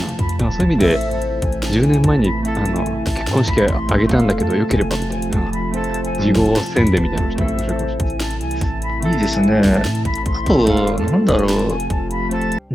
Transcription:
Already playing: analog synth pad C3 F3 A3 F4, flute A5
0.09 closed hi-hat
0.19 808-style bass F2, flute B5, kick, closed hi-hat
0.29 closed hi-hat
0.39 808-style bass E1, flute A5, kick, closed hi-hat
0.60 808-style bass F1, kick, closed hi-hat
0.78 808-style bass A1, analog synth pad C3 E3 A3 E4, synth keys A3 C4 E4, soft synth lead C5, flute E5, kick, closed hi-hat, crash
0.83 synth keys A4
0.91 closed hi-hat
1.01 closed hi-hat
1.09 synth keys A3 C4 E4, flute A5, closed hi-hat
1.14 synth keys A4
1.22 closed hi-hat
1.42 808-style bass A1, flute G#5, kick, closed hi-hat
1.52 closed hi-hat
1.62 flute A5, snare, closed hi-hat
1.73 closed hi-hat
1.83 808-style bass C2, flute G#5, closed hi-hat
1.94 closed hi-hat
2.04 808-style bass A1, flute A5, kick, closed hi-hat
2.24 flute B5, closed hi-hat
2.42 synth keys A3 C4 E4, soft synth lead E5, flute A5, closed hi-hat
2.48 synth keys A4
2.55 closed hi-hat
2.65 closed hi-hat
2.73 synth keys A3 C4 E4, flute G#5, closed hi-hat
2.78 synth keys A4
2.86 closed hi-hat
3.07 808-style bass A1, flute A5, kick, snare, open hi-hat
3.17 closed hi-hat
3.27 808-style bass A2, snare, closed hi-hat
3.37 closed hi-hat
3.47 808-style bass A1, flute B5, kick, closed hi-hat
3.58 closed hi-hat
3.68 808-style bass A1, flute C6, kick, closed hi-hat
3.86 808-style bass A1, synth keys A3 C4 E4, kick, closed hi-hat
3.92 synth keys A4
4.06 808-style bass F1, analog synth pad F3 F4, synth keys A3 C4 F4, soft synth lead A4, flute F5, kick, closed hi-hat
4.12 synth keys A4
4.20 closed hi-hat
4.30 closed hi-hat
4.37 808-style bass F2, synth keys A3 C4 F4, flute A5, closed hi-hat
4.43 synth keys A4
4.50 closed hi-hat
4.71 808-style bass F1, flute G#5, kick, closed hi-hat
4.81 closed hi-hat
4.92 flute A5, snare, closed hi-hat
5.02 closed hi-hat
5.12 flute G#5, closed hi-hat
5.22 closed hi-hat
5.33 808-style bass F1, flute A5, kick, closed hi-hat
5.53 flute B5, closed hi-hat
5.71 synth keys A3 C4 F4, soft synth lead C5, flute A5, closed hi-hat
5.77 synth keys A4
5.84 closed hi-hat
5.94 closed hi-hat
6.02 synth keys A3 C4 F4, flute G#5, closed hi-hat
6.07 synth keys A4
6.15 closed hi-hat
6.35 808-style bass F1, flute A5, kick, snare, open hi-hat
6.46 closed hi-hat
6.56 snare, closed hi-hat
6.66 closed hi-hat
6.76 808-style bass F2, flute B5, kick, closed hi-hat
6.87 closed hi-hat
6.97 808-style bass E1, soft synth lead B4, flute A5, kick, closed hi-hat
7.15 808-style bass F1, synth keys A3 C4 F4, soft synth lead A4, kick, closed hi-hat
7.20 synth keys A4
7.35 808-style bass A1, analog synth pad E3 E4, synth keys A3 C4 E4, soft synth lead C5, flute E5, kick, closed hi-hat
7.41 synth keys A4
7.48 closed hi-hat
7.59 closed hi-hat
7.66 synth keys A3 C4 E4, flute A5, closed hi-hat
7.72 synth keys A4
7.79 closed hi-hat
8.00 808-style bass A1, flute G#5, kick, closed hi-hat
8.10 closed hi-hat
8.20 flute A5, snare, closed hi-hat
8.31 closed hi-hat
8.41 808-style bass C2, flute G#5, closed hi-hat
8.51 closed hi-hat
8.61 808-style bass A1, flute A5, kick, closed hi-hat
8.82 flute B5, closed hi-hat
9.00 synth keys A3 C4 E4, soft synth lead E5, flute A5, closed hi-hat
9.05 synth keys A4
9.13 closed hi-hat
9.23 closed hi-hat
9.31 synth keys A3 C4 E4, flute G#5, closed hi-hat
9.36 synth keys A4
9.44 closed hi-hat
9.64 808-style bass A1, flute A5, kick, snare, open hi-hat
9.74 closed hi-hat
9.85 808-style bass A2, snare, closed hi-hat
9.95 closed hi-hat
10.05 808-style bass A1, flute B5, kick, closed hi-hat
10.15 closed hi-hat
10.26 808-style bass A1, flute C6, kick, closed hi-hat
10.44 808-style bass A1, synth keys A3 C4 E4, kick, closed hi-hat
10.49 synth keys A4
10.64 808-style bass F1, analog synth pad C3 F3 A3 F4, synth keys A3 C4 F4, soft synth lead A4, flute F5, kick, closed hi-hat
10.69 synth keys A4
10.77 closed hi-hat
10.87 closed hi-hat
10.95 808-style bass F2, synth keys A3 C4 F4, flute A5, closed hi-hat
11.00 synth keys A4
11.08 closed hi-hat
11.28 808-style bass F1, flute G#5, kick, closed hi-hat
11.39 closed hi-hat
11.49 flute A5, snare, closed hi-hat
11.59 closed hi-hat
11.69 flute G#5, closed hi-hat
11.80 closed hi-hat
11.90 808-style bass F1, flute A5, kick, closed hi-hat
12.10 flute B5, closed hi-hat
12.29 synth keys A3 C4 F4, soft synth lead C5, flute A5, closed hi-hat
12.34 synth keys A4
12.42 closed hi-hat
12.52 closed hi-hat

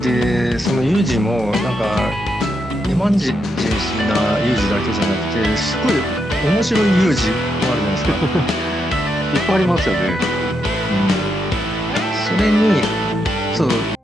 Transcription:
Already playing: picked electric bass C#2, lead electric guitar A4
0.07 overdriven electric guitar B2 G#3, open hi-hat
0.21 picked electric bass D#2, overdriven electric guitar B2 F#3, kick, open hi-hat
0.52 kick, open hi-hat
0.65 picked electric bass G#1, overdriven electric guitar B2 G#3, snare, open hi-hat
0.94 overdriven electric guitar B2 G#3, open hi-hat
1.08 picked electric bass A1, overdriven electric guitar B2 F#3, kick, open hi-hat
1.39 open hi-hat
1.53 picked electric bass B1, overdriven electric guitar B2 G#3, lead electric guitar A5 C#6, snare, open hi-hat
1.69 lead electric guitar A5 C#6
1.83 overdriven electric guitar B2 G#3, lead electric guitar A5 C#6, open hi-hat
1.92 snare
1.97 picked electric bass G#1, overdriven electric guitar E2 B2, lead electric guitar G#5 B5, kick, open hi-hat
2.12 lead electric guitar G#5 B5
2.27 lead electric guitar G#5 B5, kick, open hi-hat
2.41 picked electric bass C#2, overdriven electric guitar E2 C#3, lead electric guitar E5, snare, open hi-hat
2.70 overdriven electric guitar E2 C#3, open hi-hat
2.84 picked electric bass B1, overdriven electric guitar B2 F#3, kick, open hi-hat
3.14 open hi-hat
3.27 picked electric bass D#2, overdriven electric guitar B2 G#3, high tom
3.43 snare
3.57 overdriven electric guitar B2 G#3, snare
3.65 snare
3.71 picked electric bass E1, overdriven electric guitar E2 B2 E3, kick, crash
4.00 lead electric guitar D5
4.14 picked electric bass D2, overdriven electric guitar D3 A3 D4, snare, open hi-hat
4.58 picked electric bass E1, overdriven electric guitar E2 B2 E3, lead electric guitar B4, kick, open hi-hat
4.73 lead electric guitar G4
4.87 lead electric guitar E4
5.00 picked electric bass E2, overdriven electric guitar E3 B3 E4, snare, open hi-hat
5.44 picked electric bass D2, overdriven electric guitar D3 A3 D4, lead electric guitar E5, kick, open hi-hat
5.60 lead electric guitar D5
5.74 lead electric guitar B4
5.87 picked electric bass E1, overdriven electric guitar E2 B2 E3, lead electric guitar E5, snare, open hi-hat
6.04 lead electric guitar D5
6.16 picked electric bass E1, overdriven electric guitar E2 B2, lead electric guitar B4
6.30 picked electric bass D2, overdriven electric guitar D3 A3 D4, lead electric guitar E5, kick, open hi-hat
6.47 lead electric guitar D5
6.60 picked electric bass E1, overdriven electric guitar E2 B2, lead electric guitar B4
6.74 picked electric bass E1, overdriven electric guitar E2 B2 E3, lead electric guitar B4, snare, open hi-hat
7.04 picked electric bass E1, overdriven electric guitar E2 B2
7.17 picked electric bass E1, overdriven electric guitar E2 B2 E3, kick, open hi-hat
7.61 picked electric bass D2, overdriven electric guitar D3 A3 D4, snare, open hi-hat
8.04 picked electric bass E1, overdriven electric guitar E2 B2 E3, kick, open hi-hat
8.47 picked electric bass E2, overdriven electric guitar E3 B3 E4, snare, open hi-hat
8.91 picked electric bass D2, overdriven electric guitar D3 A3 D4, lead electric guitar E5, kick, open hi-hat
9.06 lead electric guitar D5
9.21 lead electric guitar B4
9.34 picked electric bass E1, overdriven electric guitar E2 B2 E3, lead electric guitar E5, snare, open hi-hat
9.50 lead electric guitar D5
9.62 picked electric bass E1, overdriven electric guitar E2 B2, lead electric guitar B4
9.76 picked electric bass D2, overdriven electric guitar D3 A3 D4, lead electric guitar E5, kick, open hi-hat
9.94 lead electric guitar D5
10.05 picked electric bass E1, overdriven electric guitar E2 B2, lead electric guitar B4
10.20 picked electric bass E1, overdriven electric guitar E2 B2 E3, lead electric guitar B4, snare, open hi-hat
10.50 picked electric bass E1, overdriven electric guitar E2 B2
10.64 picked electric bass A1, overdriven electric guitar A2 E3 A3, kick, open hi-hat
11.07 picked electric bass G1, overdriven electric guitar G2 D3 G3, snare, open hi-hat
11.51 picked electric bass A1, overdriven electric guitar A2 E3 A3, kick, open hi-hat
11.95 picked electric bass A2, overdriven electric guitar A3 E4 A4, lead electric guitar E5 G5, snare, open hi-hat
12.11 lead electric guitar E5 G5
12.26 lead electric guitar B4 E5
12.38 picked electric bass G2, overdriven electric guitar G3 D4 G4, lead electric guitar B4 E5, kick, open hi-hat
12.54 lead electric guitar A4 D5
12.69 lead electric guitar A4 D5
12.81 picked electric bass A1, overdriven electric guitar A2 E3 A3, lead electric guitar A4, snare, open hi-hat
13.11 picked electric bass A1, overdriven electric guitar A2 E3
13.25 picked electric bass G2, overdriven electric guitar G3 D4 G4, kick, open hi-hat
13.54 picked electric bass A1, overdriven electric guitar A2 E3
13.68 picked electric bass A1, overdriven electric guitar A2 E3 A3, snare, open hi-hat

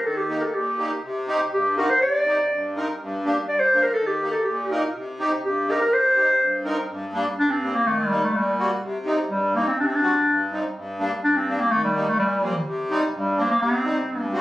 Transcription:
0.03 accordion D#3, clarinet A4
0.17 clarinet G4
0.29 accordion A#3 D#4 G4
0.41 clarinet A4 A#4
0.54 accordion A#2, clarinet G4
0.78 accordion A#3 D#4 G4
1.03 accordion C3
1.28 accordion C4 D#4 G4
1.53 accordion G2, clarinet G4
1.77 accordion C4 D#4 F#4, clarinet A#4
1.90 clarinet C5
2.02 accordion C3, clarinet D5
2.26 accordion C4 D#4 G4
2.51 accordion G2
2.76 accordion C4 D#4 A#4
3.00 accordion G2
3.25 accordion A#3 D4 G4
3.48 accordion G2, clarinet D5
3.60 clarinet C5
3.74 accordion A#3 D4 A#4
3.83 clarinet A#4
3.94 clarinet A4
3.98 accordion D#3
4.07 clarinet G4
4.22 accordion A#3 D#4 G4
4.31 clarinet A4
4.45 accordion A#2, clarinet G4
4.71 accordion A#3 D#4 A#4
4.95 accordion C3
5.19 accordion C4 D#4 G4
5.44 accordion G2, clarinet G4
5.67 accordion C4 D#4 G4, clarinet A#4
5.81 clarinet A#4
5.92 accordion C3, clarinet C5
6.17 accordion C4 D#4 G4
6.41 accordion G2
6.65 accordion C4 D#4 A#4
6.89 accordion G2
7.13 accordion G3 A#3 D4
7.38 accordion G2, clarinet D4
7.50 clarinet C4
7.62 accordion G3 A#3 C4
7.75 clarinet A#3
7.85 accordion D#3, clarinet A3
7.99 clarinet G3
8.10 accordion G3 A#3 D#4
8.24 clarinet A3
8.34 accordion A#2, clarinet G3
8.59 accordion G3 A#3 F#4
8.83 accordion C3
9.06 accordion G3 C4 D#4
9.30 accordion G2, clarinet G3
9.54 accordion G3 C4 D#4, clarinet A#3
9.67 clarinet C4
9.79 accordion C3, clarinet D4
9.86 clarinet C4
9.95 clarinet D4
10.03 accordion G3 C4 F#4
10.27 accordion G2
10.51 accordion G3 C4 D#4
10.75 accordion G2
10.99 accordion G3 A#3 D4
11.24 accordion G2, clarinet D4
11.37 clarinet C4
11.48 accordion G3 A#3 D4
11.60 clarinet A#3
11.71 accordion D#3, clarinet A3
11.84 clarinet G3
11.95 accordion G3 A#3 D#4
12.08 clarinet A3
12.19 accordion A#2, clarinet G3
12.42 accordion G3 A#3 C4
12.66 accordion C3
12.90 accordion G3 C4 D#4
13.13 accordion G2, clarinet G3
13.37 accordion G3 C4 D4, clarinet A#3
13.50 clarinet A#3
13.61 accordion C3, clarinet C4
13.84 accordion G3 C4 D#4
14.09 accordion G2
14.32 accordion G3 C4 F#4

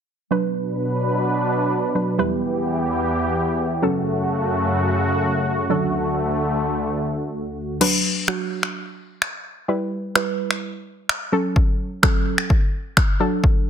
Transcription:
0.31 supersaw synth B2 F#3 D4 B4, synth pluck F#3 D4 B4
1.95 synth pluck F#3 D4 B4
2.18 supersaw synth E2 E3 B3 G4, synth pluck G3 E4 B4
3.82 supersaw synth F#2 C#3 A3 F#4, synth pluck F#3 C#4 A4
5.70 supersaw synth D2 D3 A3, synth pluck F#3 D4 A4
7.81 synth pluck F#3 D4 B4, crash
8.28 synth pluck F#3 D4 F#4, finger snap
8.63 finger snap
9.22 finger snap
9.68 synth pluck G3 E4 B4
10.15 synth pluck G3 E4 B4, finger snap
10.51 finger snap
11.09 finger snap
11.32 synth pluck F#3 C#4 A4
11.56 kick
12.03 synth pluck F#3 C#4 A4, finger snap, kick
12.38 finger snap
12.50 kick
12.97 finger snap, kick
13.20 synth pluck F#3 D4 A4
13.44 kick

